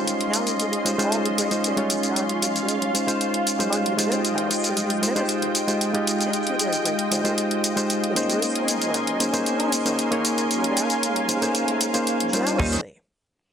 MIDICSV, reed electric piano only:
0, 0, Header, 1, 2, 480
1, 0, Start_track
1, 0, Tempo, 521739
1, 68, Time_signature, 4, 2, 24, 8
1, 11788, End_track
2, 0, Start_track
2, 0, Title_t, "Reed electric piano"
2, 0, Program_c, 0, 4
2, 0, Note_on_c, 0, 56, 81
2, 0, Note_on_c, 0, 61, 74
2, 0, Note_on_c, 0, 63, 73
2, 0, Note_on_c, 0, 65, 74
2, 0, Note_on_c, 0, 72, 90
2, 752, Note_off_c, 0, 56, 0
2, 753, Note_off_c, 0, 61, 0
2, 757, Note_off_c, 0, 63, 0
2, 758, Note_off_c, 0, 65, 0
2, 762, Note_off_c, 0, 72, 0
2, 779, Note_on_c, 0, 56, 74
2, 781, Note_on_c, 0, 61, 66
2, 785, Note_on_c, 0, 63, 65
2, 787, Note_on_c, 0, 65, 67
2, 790, Note_on_c, 0, 72, 81
2, 876, Note_off_c, 0, 56, 0
2, 877, Note_off_c, 0, 61, 0
2, 879, Note_off_c, 0, 63, 0
2, 880, Note_off_c, 0, 65, 0
2, 882, Note_off_c, 0, 72, 0
2, 902, Note_on_c, 0, 56, 88
2, 905, Note_on_c, 0, 61, 77
2, 905, Note_on_c, 0, 63, 77
2, 907, Note_on_c, 0, 65, 77
2, 911, Note_on_c, 0, 72, 94
2, 1356, Note_off_c, 0, 56, 0
2, 1358, Note_off_c, 0, 61, 0
2, 1358, Note_off_c, 0, 63, 0
2, 1359, Note_off_c, 0, 65, 0
2, 1361, Note_off_c, 0, 72, 0
2, 1387, Note_on_c, 0, 56, 72
2, 1391, Note_on_c, 0, 61, 66
2, 1392, Note_on_c, 0, 63, 68
2, 1395, Note_on_c, 0, 65, 66
2, 1397, Note_on_c, 0, 72, 80
2, 1599, Note_off_c, 0, 56, 0
2, 1601, Note_off_c, 0, 61, 0
2, 1602, Note_off_c, 0, 63, 0
2, 1603, Note_off_c, 0, 65, 0
2, 1604, Note_off_c, 0, 72, 0
2, 1623, Note_on_c, 0, 56, 88
2, 1628, Note_on_c, 0, 61, 81
2, 1630, Note_on_c, 0, 63, 79
2, 1634, Note_on_c, 0, 65, 80
2, 1640, Note_on_c, 0, 73, 96
2, 2676, Note_off_c, 0, 56, 0
2, 2678, Note_off_c, 0, 61, 0
2, 2680, Note_off_c, 0, 63, 0
2, 2682, Note_off_c, 0, 65, 0
2, 2685, Note_off_c, 0, 73, 0
2, 2707, Note_on_c, 0, 56, 67
2, 2707, Note_on_c, 0, 61, 59
2, 2710, Note_on_c, 0, 63, 60
2, 2711, Note_on_c, 0, 65, 60
2, 2714, Note_on_c, 0, 72, 72
2, 2800, Note_off_c, 0, 56, 0
2, 2800, Note_off_c, 0, 61, 0
2, 2802, Note_off_c, 0, 63, 0
2, 2802, Note_off_c, 0, 65, 0
2, 2804, Note_off_c, 0, 72, 0
2, 2821, Note_on_c, 0, 56, 73
2, 2824, Note_on_c, 0, 61, 65
2, 2828, Note_on_c, 0, 63, 66
2, 2829, Note_on_c, 0, 65, 67
2, 2832, Note_on_c, 0, 72, 82
2, 3276, Note_off_c, 0, 56, 0
2, 3278, Note_off_c, 0, 61, 0
2, 3280, Note_off_c, 0, 63, 0
2, 3280, Note_off_c, 0, 65, 0
2, 3282, Note_off_c, 0, 72, 0
2, 3304, Note_on_c, 0, 56, 82
2, 3306, Note_on_c, 0, 61, 73
2, 3308, Note_on_c, 0, 63, 74
2, 3310, Note_on_c, 0, 65, 71
2, 3311, Note_on_c, 0, 72, 86
2, 3637, Note_off_c, 0, 56, 0
2, 3637, Note_off_c, 0, 61, 0
2, 3638, Note_off_c, 0, 63, 0
2, 3640, Note_off_c, 0, 65, 0
2, 3640, Note_off_c, 0, 72, 0
2, 3655, Note_on_c, 0, 56, 82
2, 3660, Note_on_c, 0, 63, 74
2, 3664, Note_on_c, 0, 65, 74
2, 3669, Note_on_c, 0, 67, 73
2, 3675, Note_on_c, 0, 72, 89
2, 4593, Note_off_c, 0, 56, 0
2, 4595, Note_off_c, 0, 63, 0
2, 4597, Note_off_c, 0, 65, 0
2, 4600, Note_off_c, 0, 67, 0
2, 4603, Note_off_c, 0, 72, 0
2, 4615, Note_on_c, 0, 56, 74
2, 4620, Note_on_c, 0, 63, 67
2, 4621, Note_on_c, 0, 65, 67
2, 4624, Note_on_c, 0, 67, 67
2, 4625, Note_on_c, 0, 72, 82
2, 4714, Note_off_c, 0, 56, 0
2, 4716, Note_off_c, 0, 63, 0
2, 4717, Note_off_c, 0, 65, 0
2, 4718, Note_off_c, 0, 67, 0
2, 4719, Note_off_c, 0, 72, 0
2, 4743, Note_on_c, 0, 56, 84
2, 4745, Note_on_c, 0, 63, 79
2, 4749, Note_on_c, 0, 65, 77
2, 4751, Note_on_c, 0, 67, 79
2, 4753, Note_on_c, 0, 72, 92
2, 5197, Note_off_c, 0, 56, 0
2, 5198, Note_off_c, 0, 63, 0
2, 5200, Note_off_c, 0, 65, 0
2, 5201, Note_off_c, 0, 67, 0
2, 5202, Note_off_c, 0, 72, 0
2, 5221, Note_on_c, 0, 56, 72
2, 5223, Note_on_c, 0, 63, 67
2, 5224, Note_on_c, 0, 65, 69
2, 5225, Note_on_c, 0, 67, 68
2, 5228, Note_on_c, 0, 72, 81
2, 5436, Note_off_c, 0, 56, 0
2, 5437, Note_off_c, 0, 63, 0
2, 5438, Note_off_c, 0, 65, 0
2, 5438, Note_off_c, 0, 67, 0
2, 5440, Note_off_c, 0, 72, 0
2, 5459, Note_on_c, 0, 56, 89
2, 5462, Note_on_c, 0, 63, 80
2, 5467, Note_on_c, 0, 65, 82
2, 5471, Note_on_c, 0, 67, 82
2, 5475, Note_on_c, 0, 75, 94
2, 6514, Note_off_c, 0, 56, 0
2, 6516, Note_off_c, 0, 63, 0
2, 6518, Note_off_c, 0, 65, 0
2, 6520, Note_off_c, 0, 67, 0
2, 6522, Note_off_c, 0, 75, 0
2, 6541, Note_on_c, 0, 56, 68
2, 6544, Note_on_c, 0, 63, 61
2, 6546, Note_on_c, 0, 65, 61
2, 6550, Note_on_c, 0, 67, 62
2, 6553, Note_on_c, 0, 72, 74
2, 6637, Note_off_c, 0, 56, 0
2, 6638, Note_off_c, 0, 63, 0
2, 6640, Note_off_c, 0, 65, 0
2, 6641, Note_off_c, 0, 67, 0
2, 6643, Note_off_c, 0, 72, 0
2, 6661, Note_on_c, 0, 56, 73
2, 6664, Note_on_c, 0, 63, 68
2, 6665, Note_on_c, 0, 65, 68
2, 6666, Note_on_c, 0, 67, 69
2, 6670, Note_on_c, 0, 72, 84
2, 7116, Note_off_c, 0, 56, 0
2, 7117, Note_off_c, 0, 63, 0
2, 7118, Note_off_c, 0, 65, 0
2, 7119, Note_off_c, 0, 67, 0
2, 7121, Note_off_c, 0, 72, 0
2, 7139, Note_on_c, 0, 56, 83
2, 7143, Note_on_c, 0, 63, 75
2, 7146, Note_on_c, 0, 65, 75
2, 7148, Note_on_c, 0, 67, 76
2, 7151, Note_on_c, 0, 72, 93
2, 7474, Note_off_c, 0, 56, 0
2, 7476, Note_off_c, 0, 63, 0
2, 7478, Note_off_c, 0, 65, 0
2, 7479, Note_off_c, 0, 67, 0
2, 7480, Note_off_c, 0, 72, 0
2, 7498, Note_on_c, 0, 58, 84
2, 7502, Note_on_c, 0, 61, 76
2, 7508, Note_on_c, 0, 63, 77
2, 7512, Note_on_c, 0, 68, 77
2, 7517, Note_on_c, 0, 72, 92
2, 8434, Note_off_c, 0, 58, 0
2, 8436, Note_off_c, 0, 61, 0
2, 8439, Note_off_c, 0, 63, 0
2, 8441, Note_off_c, 0, 68, 0
2, 8444, Note_off_c, 0, 72, 0
2, 8464, Note_on_c, 0, 58, 74
2, 8466, Note_on_c, 0, 61, 69
2, 8468, Note_on_c, 0, 63, 68
2, 8471, Note_on_c, 0, 68, 70
2, 8475, Note_on_c, 0, 72, 82
2, 8559, Note_off_c, 0, 58, 0
2, 8559, Note_off_c, 0, 61, 0
2, 8561, Note_off_c, 0, 63, 0
2, 8562, Note_off_c, 0, 68, 0
2, 8564, Note_off_c, 0, 72, 0
2, 8585, Note_on_c, 0, 58, 86
2, 8585, Note_on_c, 0, 61, 82
2, 8590, Note_on_c, 0, 63, 80
2, 8592, Note_on_c, 0, 72, 95
2, 8593, Note_on_c, 0, 68, 79
2, 9038, Note_off_c, 0, 58, 0
2, 9038, Note_off_c, 0, 61, 0
2, 9041, Note_off_c, 0, 63, 0
2, 9041, Note_off_c, 0, 72, 0
2, 9042, Note_off_c, 0, 68, 0
2, 9063, Note_on_c, 0, 58, 75
2, 9067, Note_on_c, 0, 61, 71
2, 9070, Note_on_c, 0, 63, 69
2, 9073, Note_on_c, 0, 68, 70
2, 9074, Note_on_c, 0, 72, 84
2, 9277, Note_off_c, 0, 58, 0
2, 9279, Note_off_c, 0, 61, 0
2, 9281, Note_off_c, 0, 63, 0
2, 9282, Note_off_c, 0, 68, 0
2, 9282, Note_off_c, 0, 72, 0
2, 9299, Note_on_c, 0, 58, 92
2, 9303, Note_on_c, 0, 61, 85
2, 9308, Note_on_c, 0, 63, 82
2, 9312, Note_on_c, 0, 68, 84
2, 9317, Note_on_c, 0, 73, 98
2, 10354, Note_off_c, 0, 58, 0
2, 10356, Note_off_c, 0, 61, 0
2, 10358, Note_off_c, 0, 63, 0
2, 10361, Note_off_c, 0, 68, 0
2, 10363, Note_off_c, 0, 73, 0
2, 10378, Note_on_c, 0, 58, 68
2, 10379, Note_on_c, 0, 61, 64
2, 10382, Note_on_c, 0, 63, 62
2, 10383, Note_on_c, 0, 68, 61
2, 10386, Note_on_c, 0, 72, 76
2, 10476, Note_off_c, 0, 58, 0
2, 10476, Note_off_c, 0, 61, 0
2, 10477, Note_off_c, 0, 63, 0
2, 10478, Note_off_c, 0, 68, 0
2, 10479, Note_off_c, 0, 72, 0
2, 10503, Note_on_c, 0, 58, 77
2, 10507, Note_on_c, 0, 61, 71
2, 10511, Note_on_c, 0, 63, 70
2, 10511, Note_on_c, 0, 68, 70
2, 10514, Note_on_c, 0, 72, 85
2, 10957, Note_off_c, 0, 58, 0
2, 10959, Note_off_c, 0, 61, 0
2, 10961, Note_off_c, 0, 63, 0
2, 10961, Note_off_c, 0, 68, 0
2, 10963, Note_off_c, 0, 72, 0
2, 10981, Note_on_c, 0, 58, 83
2, 10985, Note_on_c, 0, 61, 75
2, 10985, Note_on_c, 0, 63, 77
2, 10988, Note_on_c, 0, 68, 78
2, 10990, Note_on_c, 0, 72, 91
2, 11315, Note_off_c, 0, 58, 0
2, 11317, Note_off_c, 0, 61, 0
2, 11317, Note_off_c, 0, 63, 0
2, 11319, Note_off_c, 0, 68, 0
2, 11320, Note_off_c, 0, 72, 0
2, 11342, Note_on_c, 0, 55, 85
2, 11345, Note_on_c, 0, 61, 80
2, 11345, Note_on_c, 0, 63, 77
2, 11348, Note_on_c, 0, 65, 77
2, 11351, Note_on_c, 0, 72, 92
2, 11568, Note_off_c, 0, 55, 0
2, 11574, Note_off_c, 0, 61, 0
2, 11578, Note_off_c, 0, 63, 0
2, 11579, Note_on_c, 0, 55, 96
2, 11584, Note_off_c, 0, 65, 0
2, 11585, Note_on_c, 0, 61, 90
2, 11588, Note_off_c, 0, 72, 0
2, 11589, Note_on_c, 0, 63, 89
2, 11595, Note_on_c, 0, 65, 89
2, 11599, Note_on_c, 0, 72, 105
2, 11788, Note_off_c, 0, 55, 0
2, 11788, Note_off_c, 0, 61, 0
2, 11788, Note_off_c, 0, 63, 0
2, 11788, Note_off_c, 0, 65, 0
2, 11788, Note_off_c, 0, 72, 0
2, 11788, End_track
0, 0, End_of_file